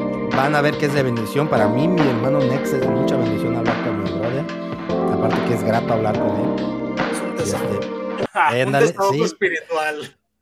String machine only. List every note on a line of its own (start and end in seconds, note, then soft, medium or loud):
0.00 2.78 A#4 medium
0.00 2.78 C5 medium
0.00 2.78 D5 medium
0.00 8.26 C6 medium
2.84 6.13 E4 medium
2.84 8.26 D5 medium
2.84 6.13 E5 medium
6.16 8.26 A#4 medium
6.16 8.26 C5 medium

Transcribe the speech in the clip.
Van a ver que es de bendición. Para mí, mi hermano Nex es de mucha bendición hablar con mi brother. Aparte que es grato hablar con él. Es un desahogo. Este, un desahogo espiritual.